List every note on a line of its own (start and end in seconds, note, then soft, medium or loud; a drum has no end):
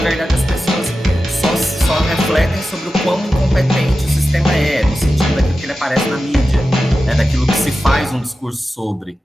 0.00 0.12 A#1 loud
0.10 ride medium
0.30 0.45 C2 medium
0.30 kick loud
0.30 ride medium
0.48 kick medium
0.48 ride medium
0.67 snare loud
0.67 ride medium
0.86 1.01 A#2 medium
0.86 ride medium
1.05 1.20 F2 loud
1.05 kick loud
1.05 ride medium
1.24 1.42 A#1 medium
1.24 ride medium
1.43 1.60 A1 medium
1.43 snare loud
1.43 ride medium
1.62 1.79 G1 medium
1.62 ride medium
1.81 1.96 G1 loud
1.81 kick loud
1.81 crash loud
2.00 2.29 G1 medium
2.00 kick medium
2.00 snare soft
2.00 open hi-hat soft
2.18 snare loud
2.18 open hi-hat medium
2.38 2.52 F1 medium
2.38 kick loud
2.38 open hi-hat soft
2.56 open hi-hat medium
2.75 open hi-hat medium
2.94 snare loud
2.94 open hi-hat medium
3.13 open hi-hat soft
3.32 3.53 C2 medium
3.32 kick loud
3.32 open hi-hat medium
3.51 3.90 C3 medium
3.51 kick medium
3.51 open hi-hat soft
3.70 snare loud
3.70 open hi-hat medium
3.88 4.03 C2 medium
3.88 kick medium
3.88 open hi-hat medium
4.07 4.65 D2 loud
4.07 open hi-hat medium
4.26 open hi-hat medium
4.45 snare loud
4.45 open hi-hat medium
4.64 open hi-hat medium
4.83 4.98 G1 medium
4.83 kick loud
4.83 open hi-hat medium
5.01 5.31 D2 medium
5.01 kick medium
5.01 open hi-hat medium
5.20 snare loud
5.20 open hi-hat medium
5.39 5.54 F1 medium
5.39 kick loud
5.39 open hi-hat medium
5.57 open hi-hat medium
5.76 open hi-hat medium
5.96 snare loud
5.96 open hi-hat medium
6.16 open hi-hat medium
6.34 6.56 C2 medium
6.34 kick loud
6.34 open hi-hat medium
6.54 6.93 C3 medium
6.54 kick medium
6.54 open hi-hat soft
6.72 snare loud
6.72 open hi-hat medium
6.91 7.06 C2 medium
6.91 kick medium
6.91 open hi-hat medium
7.11 7.26 D2 loud
7.11 open hi-hat medium
7.30 7.46 C2 medium
7.30 open hi-hat medium
7.48 7.65 A1 medium
7.48 snare loud
7.48 open hi-hat medium
7.67 7.84 G1 medium
7.67 open hi-hat medium
7.86 8.03 G1 medium
7.86 kick loud
7.86 crash medium